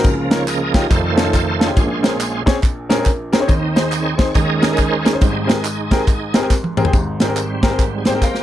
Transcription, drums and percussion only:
0.04 kick, tambourine, splash
0.31 snare, closed hi-hat, tambourine
0.48 clap, closed hi-hat, tambourine
0.74 kick, snare, closed hi-hat, tambourine
0.91 kick, clap, closed hi-hat, tambourine
1.17 snare, closed hi-hat, tambourine
1.34 kick, clap, closed hi-hat, tambourine
1.61 snare, closed hi-hat, tambourine
1.77 kick, closed hi-hat, tambourine
2.04 snare, closed hi-hat, tambourine
2.21 clap, closed hi-hat, tambourine
2.47 kick, snare, closed hi-hat, tambourine
2.63 kick, clap, closed hi-hat, tambourine
2.90 snare, closed hi-hat, tambourine
3.06 kick, clap, closed hi-hat, tambourine
3.33 snare, closed hi-hat, tambourine
3.49 kick, closed hi-hat, tambourine
3.76 snare, closed hi-hat, tambourine
3.92 clap, closed hi-hat, tambourine
4.19 kick, snare, closed hi-hat, tambourine
4.35 kick, clap, closed hi-hat, tambourine
4.62 snare, closed hi-hat, tambourine
4.78 kick, clap, closed hi-hat, tambourine
5.05 snare, closed hi-hat, tambourine
5.21 kick, closed hi-hat, tambourine
5.49 snare, closed hi-hat, tambourine
5.65 clap, closed hi-hat, tambourine
5.91 kick, snare, closed hi-hat, tambourine
6.08 kick, clap, closed hi-hat, tambourine
6.34 snare, closed hi-hat, tambourine
6.50 kick, snare, clap, tambourine
6.64 high tom
6.77 mid tom, tambourine
6.85 floor tom
6.93 kick, closed hi-hat, tambourine
7.20 snare, closed hi-hat, tambourine
7.37 clap, closed hi-hat, tambourine
7.63 kick, snare, closed hi-hat, tambourine
7.79 kick, clap, closed hi-hat, tambourine
8.05 snare, closed hi-hat, tambourine
8.22 kick, snare, clap, tambourine
8.35 snare

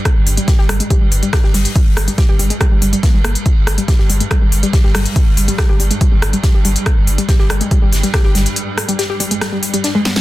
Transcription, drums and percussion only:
0.05 kick, cross-stick, closed hi-hat
0.27 open hi-hat, ride
0.37 closed hi-hat
0.48 kick, snare, closed hi-hat, ride
0.59 snare
0.69 cross-stick, open hi-hat, ride
0.80 closed hi-hat
0.90 kick, closed hi-hat, ride
1.02 ride
1.11 open hi-hat, ride
1.23 closed hi-hat
1.33 kick, cross-stick, snare, closed hi-hat
1.44 snare
1.54 open hi-hat
1.65 closed hi-hat
1.75 kick, closed hi-hat, ride
1.96 cross-stick, open hi-hat, ride
2.07 closed hi-hat, ride
2.18 kick, snare, closed hi-hat, ride
2.39 open hi-hat, ride
2.50 closed hi-hat
2.61 kick, cross-stick, closed hi-hat
2.82 open hi-hat, ride
2.93 closed hi-hat, ride
3.03 kick, snare, closed hi-hat
3.24 cross-stick, open hi-hat, ride
3.35 closed hi-hat
3.45 kick, closed hi-hat, ride
3.67 cross-stick, open hi-hat, ride
3.78 closed hi-hat
3.88 kick, snare, closed hi-hat, ride
3.99 snare
4.09 open hi-hat, ride
4.20 closed hi-hat
4.31 kick, cross-stick, closed hi-hat
4.41 ride
4.52 open hi-hat, ride
4.63 closed hi-hat
4.73 kick, snare, closed hi-hat, ride
4.85 snare
4.95 cross-stick, open hi-hat
5.06 closed hi-hat
5.16 kick, closed hi-hat, ride
5.37 open hi-hat, ride
5.48 closed hi-hat, ride
5.58 kick, cross-stick, snare, closed hi-hat
5.80 open hi-hat, ride
5.91 closed hi-hat
6.01 kick, closed hi-hat, ride
6.22 cross-stick, open hi-hat, ride
6.33 closed hi-hat, ride
6.43 kick, snare, closed hi-hat, ride
6.64 open hi-hat, ride
6.76 closed hi-hat
6.86 kick, cross-stick, closed hi-hat
7.07 open hi-hat, ride
7.18 closed hi-hat
7.28 kick, snare, closed hi-hat, ride
7.39 snare
7.50 cross-stick, open hi-hat, ride
7.61 closed hi-hat
7.71 kick, closed hi-hat, ride
7.82 ride
7.92 snare, open hi-hat, ride
8.03 snare, closed hi-hat
8.14 kick, cross-stick, snare, closed hi-hat
8.24 snare
8.35 snare, open hi-hat, ride
8.46 snare, closed hi-hat
8.56 closed hi-hat, ride
8.78 cross-stick, open hi-hat
8.88 closed hi-hat, ride
8.99 snare, closed hi-hat, ride
9.20 open hi-hat, ride
9.31 closed hi-hat
9.41 cross-stick, snare, closed hi-hat
9.63 open hi-hat, ride
9.74 closed hi-hat, ride
9.84 snare, closed hi-hat, ride
10.05 snare, open hi-hat
10.16 snare, closed hi-hat

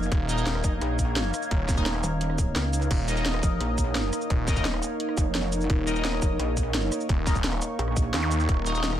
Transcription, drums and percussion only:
0.03 shaker
0.12 kick, closed hi-hat
0.29 closed hi-hat, shaker
0.38 shaker
0.47 snare, closed hi-hat
0.55 cross-stick
0.64 kick, closed hi-hat, shaker
0.81 cross-stick, closed hi-hat
0.99 kick, closed hi-hat, shaker
1.16 snare, closed hi-hat
1.34 cross-stick, closed hi-hat, shaker
1.42 shaker
1.51 kick, closed hi-hat
1.69 kick, snare, closed hi-hat, shaker
1.77 kick, shaker
1.86 snare, closed hi-hat
1.95 cross-stick
2.04 closed hi-hat, shaker
2.21 closed hi-hat
2.30 cross-stick
2.38 kick, closed hi-hat, shaker
2.56 snare, closed hi-hat
2.73 closed hi-hat, shaker
2.82 closed hi-hat, shaker
2.91 kick, closed hi-hat, crash
3.08 closed hi-hat, shaker
3.17 shaker
3.26 snare, closed hi-hat
3.34 cross-stick
3.43 kick, closed hi-hat, shaker
3.61 cross-stick, closed hi-hat
3.78 kick, closed hi-hat, shaker
3.95 snare, closed hi-hat
4.13 cross-stick, closed hi-hat, shaker
4.22 shaker
4.30 kick, closed hi-hat
4.48 kick, snare, closed hi-hat, shaker
4.56 kick, shaker
4.65 snare, closed hi-hat
4.74 cross-stick
4.83 closed hi-hat, shaker
5.00 closed hi-hat
5.09 cross-stick
5.17 kick, closed hi-hat, shaker
5.35 snare, closed hi-hat
5.52 closed hi-hat, shaker
5.61 shaker
5.70 kick, closed hi-hat
5.87 closed hi-hat, shaker
5.96 shaker
6.05 snare, closed hi-hat
6.13 cross-stick
6.22 kick, closed hi-hat, shaker
6.39 cross-stick, closed hi-hat
6.57 kick, closed hi-hat, shaker
6.74 snare, closed hi-hat
6.92 cross-stick, closed hi-hat, shaker
7.01 shaker
7.09 kick, closed hi-hat
7.27 kick, snare, closed hi-hat, shaker
7.35 kick, shaker
7.44 snare, closed hi-hat
7.53 cross-stick, closed hi-hat
7.62 closed hi-hat, shaker
7.79 closed hi-hat
7.88 cross-stick
7.96 kick, closed hi-hat, shaker
8.14 snare, closed hi-hat
8.31 closed hi-hat, shaker
8.40 closed hi-hat, shaker
8.49 kick, closed hi-hat
8.66 closed hi-hat, shaker
8.75 shaker
8.84 snare, closed hi-hat
8.92 cross-stick

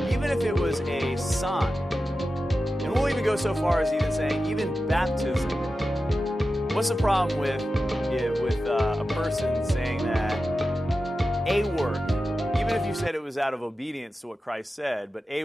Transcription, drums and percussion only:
0.11 kick, closed hi-hat, shaker
0.27 shaker
0.40 closed hi-hat, shaker
0.55 kick, cross-stick, shaker
0.71 cross-stick, closed hi-hat, shaker
0.85 shaker
1.00 cross-stick, closed hi-hat, shaker
1.17 shaker
1.30 kick, closed hi-hat, shaker
1.46 shaker
1.61 kick, cross-stick, closed hi-hat, shaker
1.74 shaker
1.91 cross-stick, closed hi-hat, shaker
2.06 shaker
2.19 closed hi-hat, shaker
2.36 shaker
2.50 kick, closed hi-hat, shaker
2.66 shaker
2.80 closed hi-hat, shaker
2.95 kick, cross-stick, shaker
3.10 cross-stick, closed hi-hat, shaker
3.23 shaker
3.39 closed hi-hat, shaker
3.55 shaker
3.70 kick, closed hi-hat, shaker
3.86 shaker
4.00 kick, cross-stick, closed hi-hat, shaker
4.14 shaker
4.30 cross-stick, closed hi-hat, shaker
4.44 shaker
4.59 closed hi-hat, shaker
4.75 shaker
4.90 kick, closed hi-hat, shaker
5.06 shaker
5.20 closed hi-hat, shaker
5.35 kick, cross-stick, shaker
5.50 cross-stick, closed hi-hat, shaker
5.64 shaker
5.79 cross-stick, closed hi-hat, shaker
5.96 shaker
6.09 kick, closed hi-hat, shaker
6.26 shaker
6.40 kick, cross-stick, closed hi-hat, shaker
6.54 shaker
6.70 cross-stick, closed hi-hat, shaker
6.85 shaker
6.98 kick, closed hi-hat, shaker
7.15 shaker
7.30 closed hi-hat, shaker
7.45 shaker
7.59 closed hi-hat, shaker
7.74 kick, cross-stick, shaker
7.89 cross-stick, closed hi-hat, shaker
8.03 shaker
8.19 closed hi-hat, shaker
8.35 shaker
8.49 kick, closed hi-hat, shaker
8.65 shaker
8.79 kick, cross-stick, closed hi-hat, shaker
8.93 shaker
9.09 cross-stick, closed hi-hat, shaker
9.24 shaker
9.38 closed hi-hat, shaker
9.55 shaker
9.69 kick, closed hi-hat, shaker
9.85 shaker
9.99 closed hi-hat, shaker
10.14 kick, cross-stick, shaker
10.29 cross-stick, closed hi-hat, shaker
10.43 shaker
10.58 cross-stick, closed hi-hat, shaker
10.75 shaker
10.89 kick, closed hi-hat, shaker
11.05 shaker
11.19 kick, cross-stick, closed hi-hat, shaker
11.33 shaker
11.49 cross-stick, closed hi-hat, shaker
11.64 shaker
11.78 closed hi-hat, shaker
11.94 shaker
12.09 kick, closed hi-hat, shaker
12.25 shaker
12.39 closed hi-hat, shaker
12.54 kick, cross-stick, shaker
12.69 cross-stick, closed hi-hat, shaker
12.83 shaker
12.99 closed hi-hat, shaker

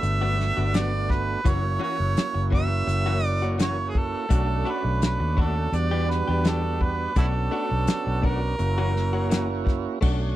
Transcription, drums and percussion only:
0.03 closed hi-hat
0.40 snare
0.74 snare, closed hi-hat
1.10 kick, snare
1.45 kick, closed hi-hat
2.17 snare, closed hi-hat
2.52 kick
2.89 closed hi-hat
3.59 snare, closed hi-hat
3.95 kick
4.30 kick, closed hi-hat
5.02 snare, closed hi-hat
5.38 kick
5.73 closed hi-hat
6.10 snare
6.44 snare, closed hi-hat
6.81 kick
7.16 kick, closed hi-hat
7.87 snare, closed hi-hat
8.24 kick
8.59 closed hi-hat
8.96 snare
9.31 snare, closed hi-hat
9.67 kick, snare
10.02 kick, crash

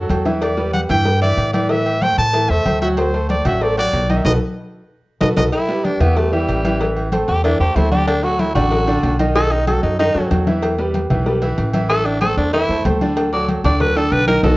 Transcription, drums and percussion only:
0.09 cowbell, high conga, low agogo
0.26 low bongo, high conga, low agogo
0.42 cowbell, high conga, low agogo
0.57 cowbell, high conga
0.73 cowbell, high conga, low agogo
0.89 cowbell, high conga, low conga, low agogo
1.05 cowbell, high conga
1.22 high conga, low agogo
1.38 cowbell, high conga, low agogo
1.53 cowbell, high conga, low agogo
1.69 cowbell, high conga
1.86 high conga, low agogo
2.01 cowbell, high conga, low agogo
2.17 cowbell, high conga
2.33 cowbell, high conga, low agogo
2.50 high conga
2.66 cowbell, high conga, low agogo
2.82 high conga, low agogo
2.97 cowbell, low agogo
3.14 cowbell, high conga
3.29 cowbell, high conga, low agogo
3.45 cowbell, high conga, low conga, low agogo
3.61 cowbell, high conga
3.77 high conga, low agogo
3.93 cowbell, high conga, low timbale, low agogo
4.09 cowbell, high conga, low agogo
4.25 cowbell, high conga, high timbale
5.20 cowbell, high conga, high timbale
5.36 cowbell, high conga, high timbale
5.52 cowbell, high conga, low agogo
5.69 cowbell, high conga
5.85 cowbell, high conga, low agogo
6.01 cowbell, high conga, low conga, low agogo
6.16 cowbell, high conga
6.33 high conga, low agogo
6.48 cowbell, high conga, low agogo
6.64 cowbell, high conga, low agogo
6.80 cowbell, high conga
6.96 high conga, low agogo
7.12 cowbell, high conga, low agogo
7.28 cowbell, high conga
7.44 cowbell, high conga, low agogo
7.60 high conga
7.76 cowbell, high conga, low timbale, low agogo
7.92 high conga, low agogo
8.07 cowbell, high conga, low agogo
8.23 cowbell, high conga
8.39 cowbell, high conga, low agogo
8.55 cowbell, high conga, low conga, low agogo
8.71 cowbell, high conga
8.87 high conga, low agogo
9.03 cowbell, high conga, low timbale, low agogo
9.19 cowbell, high conga, low agogo
9.35 cowbell, high bongo, high conga
9.51 high bongo, high conga, low agogo
9.67 cowbell, high bongo, high conga, low agogo
9.83 cowbell, high conga
9.99 cowbell, low bongo, high conga, low agogo
10.15 low bongo, high conga
10.31 cowbell, low bongo, high conga, low agogo
10.47 low bongo, high conga, low agogo
10.62 cowbell, high conga, low agogo
10.79 cowbell, high conga
10.94 cowbell, high conga, low agogo
11.10 cowbell, high conga, low conga, low agogo
11.26 cowbell, high conga
11.42 high conga, low agogo
11.58 cowbell, high conga, low agogo
11.74 cowbell, high conga, low agogo
11.90 cowbell, high conga
12.06 high conga, low agogo
12.21 cowbell, high conga, low agogo
12.38 cowbell, high conga
12.53 cowbell, high conga, low agogo
12.69 high conga
12.85 cowbell, high conga, low timbale, low agogo
13.01 high conga, low agogo
13.17 cowbell, high conga, low agogo
13.33 cowbell, high conga
13.48 cowbell, high conga, low agogo
13.64 cowbell, high conga, low conga, low agogo
13.80 cowbell, high conga, low conga
13.96 high conga, low agogo
14.12 cowbell, high conga, low agogo
14.28 cowbell, high conga, low agogo
14.44 cowbell, high conga, high timbale

